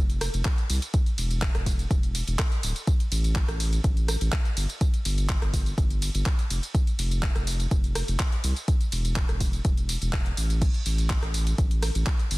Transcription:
Already playing: sub bass F1
0.10 closed hi-hat, tambourine
0.21 cross-stick, open hi-hat, ride, tambourine
0.34 sub bass F1, closed hi-hat, tambourine
0.45 kick, clap, closed hi-hat, ride, tambourine
0.58 closed hi-hat, tambourine
0.70 sub bass C2, open hi-hat, ride, tambourine
0.82 closed hi-hat, tambourine
0.94 kick, closed hi-hat, ride, tambourine
1.06 closed hi-hat, tambourine
1.18 sub bass E1, open hi-hat, ride, tambourine
1.31 closed hi-hat, tambourine
1.42 kick, clap, closed hi-hat, ride, tambourine
1.55 sub bass E1, cross-stick, closed hi-hat, tambourine
1.66 kick, open hi-hat, ride, tambourine
1.79 closed hi-hat, tambourine
1.91 sub bass E1, kick, closed hi-hat, ride, tambourine
2.03 closed hi-hat, tambourine
2.15 open hi-hat, ride, tambourine
2.27 sub bass E1, closed hi-hat, tambourine
2.39 kick, cross-stick, clap, closed hi-hat, tambourine
2.52 closed hi-hat, tambourine
2.63 sub bass D1, open hi-hat, ride, tambourine
2.76 closed hi-hat, tambourine
2.87 kick, closed hi-hat, ride, tambourine
3.00 closed hi-hat, tambourine
3.11 sub bass A1, open hi-hat, ride, tambourine
3.24 closed hi-hat, tambourine
3.36 kick, clap, closed hi-hat, ride, tambourine
3.48 sub bass A1, cross-stick, closed hi-hat, tambourine
3.60 open hi-hat, ride, tambourine
3.73 closed hi-hat, tambourine
3.84 sub bass A1, kick, closed hi-hat, ride, tambourine
3.97 closed hi-hat, tambourine
4.08 cross-stick, open hi-hat, ride, tambourine
4.21 sub bass A1, closed hi-hat, tambourine
4.32 kick, clap, closed hi-hat, ride, tambourine
4.45 closed hi-hat, tambourine
4.57 sub bass G1, open hi-hat, ride, tambourine
4.69 closed hi-hat, tambourine
4.81 kick, closed hi-hat, ride, tambourine
4.94 closed hi-hat, tambourine
5.05 sub bass G1, open hi-hat, ride, tambourine
5.18 closed hi-hat, tambourine
5.29 kick, clap, closed hi-hat, tambourine
5.42 sub bass G1, cross-stick, closed hi-hat, tambourine
5.54 kick, open hi-hat, ride, tambourine
5.66 closed hi-hat, tambourine
5.78 sub bass G1, kick, closed hi-hat, ride, tambourine
5.90 closed hi-hat, tambourine
6.02 open hi-hat, ride, tambourine
6.14 sub bass G1, closed hi-hat, tambourine
6.26 kick, clap, closed hi-hat, ride, tambourine
6.39 closed hi-hat, tambourine
6.50 sub bass F1, open hi-hat, ride, tambourine
6.63 closed hi-hat, tambourine
6.75 kick, closed hi-hat, ride, tambourine
6.87 closed hi-hat, tambourine
6.98 sub bass F1, open hi-hat, ride, tambourine
7.11 closed hi-hat, tambourine
7.23 kick, clap, closed hi-hat, ride, tambourine
7.35 sub bass F1, cross-stick, closed hi-hat, tambourine
7.47 open hi-hat, ride, tambourine
7.60 closed hi-hat, tambourine
7.71 sub bass F1, kick, closed hi-hat, ride, tambourine
7.84 closed hi-hat, tambourine
7.95 cross-stick, open hi-hat, ride, tambourine
8.08 sub bass F1, closed hi-hat, tambourine
8.19 kick, clap, closed hi-hat, tambourine
8.32 closed hi-hat, tambourine
8.44 sub bass C2, open hi-hat, ride, tambourine
8.56 closed hi-hat, tambourine
8.68 kick, closed hi-hat, ride, tambourine
8.81 closed hi-hat, tambourine
8.92 sub bass E1, open hi-hat, ride, tambourine
9.05 closed hi-hat, tambourine
9.16 kick, clap, closed hi-hat, ride, tambourine
9.29 sub bass E1, cross-stick, closed hi-hat, tambourine
9.40 kick, open hi-hat, ride, tambourine
9.53 closed hi-hat, tambourine
9.65 sub bass E1, kick, closed hi-hat, ride, tambourine
9.77 closed hi-hat, tambourine
9.89 open hi-hat, ride, tambourine
10.02 sub bass E1, closed hi-hat, tambourine
10.13 kick, clap, closed hi-hat, ride, tambourine
10.26 closed hi-hat, tambourine
10.37 sub bass A1, open hi-hat, ride, tambourine
10.50 closed hi-hat, tambourine
10.62 kick, closed hi-hat, ride, tambourine, crash
10.74 closed hi-hat, tambourine
10.86 sub bass A1, open hi-hat, ride, tambourine
10.98 closed hi-hat, tambourine
11.10 kick, clap, closed hi-hat, tambourine
11.22 sub bass A1, cross-stick, closed hi-hat, tambourine
11.34 open hi-hat, ride, tambourine
11.47 closed hi-hat, tambourine
11.58 sub bass A1, kick, closed hi-hat, ride, tambourine
11.71 closed hi-hat, tambourine
11.82 cross-stick, open hi-hat, ride, tambourine
11.95 sub bass A1, closed hi-hat, tambourine
12.06 kick, clap, closed hi-hat, ride, tambourine
12.19 closed hi-hat, tambourine
12.31 sub bass G1, open hi-hat, ride, tambourine

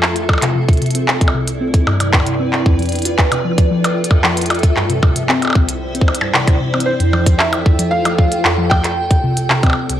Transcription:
Already playing: ambient pad F4 A4 E5
0.03 clap
0.16 synth pluck F4, closed hi-hat
0.29 kick, percussion blips
0.33 percussion blips
0.38 percussion blips
0.42 synth pluck C3, clap, closed hi-hat
0.55 synth pluck C3
0.69 kick, closed hi-hat
0.73 closed hi-hat
0.77 ambient pad E4, closed hi-hat
0.82 synth pluck C3, closed hi-hat
0.86 closed hi-hat
0.91 closed hi-hat
0.95 synth pluck C4, closed hi-hat
1.04 ambient pad D5
1.08 clap
1.21 synth pluck C2, ambient pad G5, kick, closed hi-hat
1.28 ambient pad B4, percussion blips
1.34 synth pluck C3
1.48 closed hi-hat
1.61 synth pluck C4
1.74 kick, closed hi-hat
1.87 synth pluck G2, percussion blips
2.00 synth pluck C3, closed hi-hat, percussion blips
2.13 kick, clap
2.20 percussion blips
2.26 synth pluck C3, closed hi-hat
2.40 synth pluck C4
2.53 clap
2.66 synth pluck F2, kick
2.79 synth pluck F3, closed hi-hat
2.82 closed hi-hat
2.86 closed hi-hat
2.89 closed hi-hat
2.92 ambient pad F4, closed hi-hat
2.95 closed hi-hat
2.99 closed hi-hat
3.02 closed hi-hat
3.05 synth pluck F4, closed hi-hat
3.18 kick, clap
3.24 ambient pad A4
3.32 synth pluck C3, closed hi-hat, percussion blips
3.45 synth pluck F3, ambient pad E5
3.58 kick, closed hi-hat
3.71 synth pluck F3
3.84 synth pluck F4, closed hi-hat, percussion blips
4.04 closed hi-hat
4.11 synth pluck F2, kick, percussion blips
4.24 synth pluck F3, clap
4.37 closed hi-hat
4.41 closed hi-hat
4.46 closed hi-hat
4.50 synth pluck F4, closed hi-hat, percussion blips
4.55 closed hi-hat
4.59 closed hi-hat
4.63 kick, closed hi-hat
4.76 synth pluck G2, clap
4.90 synth pluck C3, closed hi-hat
4.94 ambient pad C5
5.01 ambient pad E4, kick, percussion blips
5.16 synth pluck C3, closed hi-hat
5.29 synth pluck C4, clap
5.35 ambient pad D5
5.42 closed hi-hat, percussion blips
5.45 percussion blips
5.47 percussion blips
5.50 percussion blips
5.53 synth pluck C2, kick, percussion blips
5.68 synth pluck C3, closed hi-hat
5.95 synth pluck C4, closed hi-hat
6.01 kick
6.08 percussion blips
6.15 closed hi-hat
6.21 synth pluck G2, percussion blips
6.34 synth pluck C3, clap
6.47 kick, closed hi-hat, percussion blips
6.61 synth pluck C3
6.74 synth pluck C4, percussion blips
6.80 closed hi-hat
6.86 felt piano C5
6.96 ambient pad A4
7.00 synth pluck F2, closed hi-hat
7.13 synth pluck F3, ambient pad F4, percussion blips
7.26 kick, closed hi-hat
7.38 synth pluck F4, felt piano E5, clap
7.53 closed hi-hat, percussion blips
7.66 synth pluck F2, kick
7.79 synth pluck F3, closed hi-hat
7.91 felt piano F5
8.05 synth pluck F3, closed hi-hat, percussion blips
8.18 synth pluck F4, kick
8.32 closed hi-hat
8.45 synth pluck F2, clap
8.58 synth pluck F3
8.70 felt piano G5, kick, percussion blips
8.84 synth pluck F4, clap, closed hi-hat
9.11 synth pluck C2, kick, closed hi-hat
9.24 synth pluck C3
9.30 ambient pad E4
9.37 closed hi-hat
9.50 synth pluck C3, ambient pad C5, clap
9.61 synth pluck C4, ambient pad D5, kick, closed hi-hat, percussion blips
9.67 percussion blips
9.70 percussion blips
9.73 percussion blips
9.90 synth pluck C2, closed hi-hat

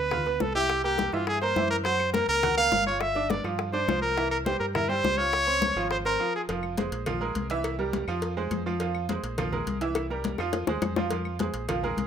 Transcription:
Already playing: fingered electric bass D2, trumpet B4
0.11 upright piano F4 F5 F6, high bongo, high conga, low conga
0.26 upright piano B3 B4 B5, high bongo, high conga
0.40 fingered electric bass C2, trumpet A4, high bongo, low bongo, high conga
0.55 upright piano E4 E5 E6, trumpet G4, high conga
0.70 high bongo, high conga
0.84 upright piano A#3 A#4 A#5, trumpet G4, high bongo, high conga
0.98 high bongo, high conga
1.13 fingered electric bass G2, upright piano E3 E4 E5, trumpet F4, high bongo, high conga
1.27 trumpet G#4, high bongo, high conga
1.42 upright piano A#3 A#4 A#5, trumpet C5, high bongo, high conga
1.56 fingered electric bass F#2, upright piano E3 E4 E5, high bongo, low bongo, high conga
1.71 trumpet A#4
1.84 upright piano F#3 F#4 F#5, trumpet C5, high bongo, high conga
2.00 high bongo, high conga, claves
2.13 upright piano A#3 A#4 A#5, trumpet A#4, high bongo, high conga
2.28 fingered electric bass C#2, trumpet A#4, high bongo, high conga
2.43 upright piano F#4 F#5 F#6, high bongo, high conga, low conga, claves
2.57 upright piano A#3 A#4 A#5, trumpet F5, high bongo, high conga
2.72 fingered electric bass G1, high bongo, low bongo, high conga
2.86 upright piano F4 F5 F6, trumpet C#5, high conga
3.01 trumpet E5, high bongo, high conga, claves
3.15 upright piano D4 D5 D6, high bongo, high conga
3.30 trumpet D5, high bongo, high conga
3.44 fingered electric bass G2, upright piano F3 F4 F5, high bongo, high conga, claves
3.59 high bongo, high conga
3.73 upright piano D4 D5 D6, trumpet C5, high bongo, high conga
3.88 fingered electric bass C2, upright piano F3 F4 F5, high bongo, low bongo, high conga, claves
4.02 trumpet A#4
4.17 upright piano E3 E4 E5, high bongo, high conga
4.31 trumpet A#4, high bongo, high conga, claves
4.45 upright piano G3 G4 G5, trumpet C5, high bongo, high conga
4.60 fingered electric bass G2, trumpet A#4, high bongo, high conga
4.75 upright piano E4 E5 E6, trumpet A#4, high bongo, high conga, low conga, claves
4.89 upright piano G3 G4 G5, trumpet C5, high bongo, high conga
5.04 fingered electric bass C#2, high bongo, low bongo, high conga
5.18 upright piano F4 F5 F6, trumpet C#5, high conga
5.33 high bongo, high conga, claves
5.47 upright piano C4 C5 C6, high bongo, high conga
5.62 high bongo, high conga
5.76 fingered electric bass G#1, upright piano F3 F4 F5, high bongo, high conga, claves
5.91 trumpet C5, high bongo, high conga
6.05 upright piano C4 C5 C6, trumpet A#4, high bongo, high conga
6.20 upright piano F3 F4 F5
6.36 trumpet G#4
6.48 fingered electric bass F1, upright piano F3 F4 F5, cowbell, high conga
6.63 high conga, claves
6.77 upright piano G#3 G#4 C5, cowbell, high conga
6.92 fingered electric bass A#1, cowbell, high conga
7.06 upright piano F3 F4 F5, cowbell, high conga, low conga, claves
7.21 upright piano G#3 G#4 A#4, high conga
7.35 fingered electric bass C2, cowbell, high conga
7.50 upright piano E3 E4 E5, cowbell, high conga
7.64 cowbell, high conga, claves
7.79 upright piano G3 G4 A#4, high conga
7.93 cowbell, high conga
8.07 fingered electric bass F2, upright piano F3 F4 F5, high conga, claves
8.22 cowbell, high conga
8.37 upright piano G#3 G#4 C5, high conga
8.51 fingered electric bass F2, cowbell, high conga, claves
8.66 upright piano F3 F4 F5
8.80 upright piano F3 F4 F5, cowbell
8.95 high conga, claves
9.09 upright piano G#3 G#4 C5, cowbell, high conga
9.23 fingered electric bass A#1, cowbell
9.38 upright piano F3 F4 F5, cowbell, high conga, low conga, claves
9.52 upright piano G#3 G#4 A#4, high conga, low conga
9.67 fingered electric bass C2, cowbell, high conga
9.81 upright piano E3 E4 E5, cowbell, high conga
9.95 cowbell, high bongo, high conga, claves
10.10 upright piano G3 G4 A#4, high conga
10.24 cowbell, high conga
10.38 fingered electric bass F2, upright piano F3 F4 F5, high bongo, high conga, claves
10.53 cowbell, low bongo, high conga
10.67 fingered electric bass D#2, upright piano G#3 G#4 C5, low bongo, high conga
10.82 fingered electric bass F2, cowbell, low bongo, high conga, claves
10.96 upright piano F3 F4 F5, low bongo, high conga
11.11 upright piano F3 F4 F5, cowbell, high conga
11.25 high conga, claves
11.39 upright piano G#3 G#4 C5, cowbell, high conga
11.54 fingered electric bass A#1, cowbell, high conga
11.68 upright piano F3 F4 F5, cowbell, high conga, low conga, claves
11.83 upright piano G#3 G#4 A#4, high conga, low conga
11.97 fingered electric bass C2, cowbell, high conga

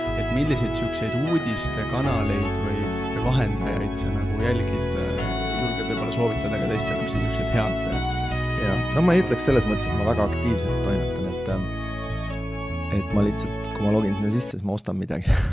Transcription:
Already playing: tine electric piano B2 B3 E4 F#4 G#4 B4, steel-string acoustic guitar E3 F#4 G#4, analog synth pad E4 G#4 F#5 B5, violin E5
0.07 fingered electric bass G#1, steel-string acoustic guitar B3
0.27 steel-string acoustic guitar G#4
0.45 steel-string acoustic guitar E3, tine electric piano B3 E4 F#4 G#4
0.49 violin E5
0.66 steel-string acoustic guitar F#4
0.86 fingered electric bass E1, steel-string acoustic guitar B3
1.06 steel-string acoustic guitar F#4
1.24 tine electric piano B3 E4 F#4 G#4, steel-string acoustic guitar B3, violin D#5
1.45 steel-string acoustic guitar G#4
1.65 fingered electric bass C#2, steel-string acoustic guitar B3
1.85 steel-string acoustic guitar G#4
2.04 fingered electric bass F#1, steel-string acoustic guitar F#2, tine electric piano C#3 A3 C#4 F#4 G#4, analog synth pad A3 G#5 C#6, violin C#5
2.23 steel-string acoustic guitar F#4
2.42 tine electric piano A3 C#4 F#4 A4, steel-string acoustic guitar A3, violin A4
2.62 steel-string acoustic guitar F#4
2.82 steel-string acoustic guitar F#3, tine electric piano A3 C#4 F#4 A4
3.22 fingered electric bass G#1, steel-string acoustic guitar A3
3.41 steel-string acoustic guitar G#4
3.60 steel-string acoustic guitar F#2, tine electric piano A3 C#4 F#4 B4
3.81 steel-string acoustic guitar F#4
4.01 fingered electric bass F#1, steel-string acoustic guitar A3
4.20 steel-string acoustic guitar F#4
4.38 fingered electric bass F#1, steel-string acoustic guitar F#3, tine electric piano A3 C#4 F#4 B4, violin B4
4.59 steel-string acoustic guitar G#4
4.79 fingered electric bass E1, steel-string acoustic guitar A3
4.98 steel-string acoustic guitar G#4
5.17 fingered electric bass A1, tine electric piano A2 E3 A3 C#4 E4 F#4, steel-string acoustic guitar A2, analog synth pad A4 E5 F#5 C#6, violin F#5
5.38 steel-string acoustic guitar C#4
5.57 tine electric piano A3 C#4 E4 F#4, steel-string acoustic guitar A3
5.77 steel-string acoustic guitar C#4
5.96 steel-string acoustic guitar F#3, tine electric piano A3 C#4 E4 F#4, violin E5
6.16 steel-string acoustic guitar F#4
6.35 fingered electric bass C#2, steel-string acoustic guitar A3
6.55 steel-string acoustic guitar F#4
6.74 steel-string acoustic guitar A2, tine electric piano A3 C#4 E4 F#4, violin E5
6.94 steel-string acoustic guitar C#4
7.13 fingered electric bass A1, steel-string acoustic guitar A3, violin E5
7.33 steel-string acoustic guitar C#4
7.52 steel-string acoustic guitar F#3, tine electric piano A3 C#4 E4 F#4
7.72 steel-string acoustic guitar F#4
7.91 fingered electric bass B1, steel-string acoustic guitar B2, tine electric piano B2 G#3 B3 D#4 F#4, analog synth pad G#4 D#5 B5, violin F#5
8.11 steel-string acoustic guitar F#4
8.30 fingered electric bass B1, steel-string acoustic guitar B2, violin D#5
8.50 steel-string acoustic guitar D#4
8.69 tine electric piano G#3 B3 D#4 G#4, steel-string acoustic guitar B3
8.89 steel-string acoustic guitar D#4
9.09 steel-string acoustic guitar G#3, tine electric piano G#3 B3 D#4 F#4, violin D#5
9.29 steel-string acoustic guitar F#4
9.48 fingered electric bass G#1, steel-string acoustic guitar B3
9.68 steel-string acoustic guitar F#4
9.88 fingered electric bass E2, tine electric piano B2 G#3 B3 E4 F#4, steel-string acoustic guitar E3, analog synth pad E4 G#4
10.08 steel-string acoustic guitar E4
10.28 fingered electric bass E2, steel-string acoustic guitar B3, violin C#5
10.48 steel-string acoustic guitar E4, violin B4
10.68 fingered electric bass B1, steel-string acoustic guitar G#3, tine electric piano G#3 B3 E4 F#4
10.88 steel-string acoustic guitar F#4
11.08 fingered electric bass E1, steel-string acoustic guitar B3
11.28 steel-string acoustic guitar F#4, violin B4
11.48 fingered electric bass A1, tine electric piano A2 E3 A3 C#4 E4 G#4, analog synth pad A3 C#5 G#5 C#6, violin D#5
12.10 fingered electric bass A1
12.29 tine electric piano A3 C#4 E4 A4, violin C#5
12.70 fingered electric bass E2
13.10 fingered electric bass A1, tine electric piano A3 C#4 E4 A4, violin A4
13.90 tine electric piano A3 C#4 E4 A4
14.31 violin B4

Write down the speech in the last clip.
et milliseid niisuguseid uudistekanaleid või, või vahendajaid sa nagu jälgid, äh, julged võib-olla soovitada ka teistele, mis on niisugused head ja no ma ei ütleks selles mõttes, et ma väga aktiivselt toimetan, et ähm, et ma lihtsalt, kui ma login sinna sisse, siis ma ostan midagi.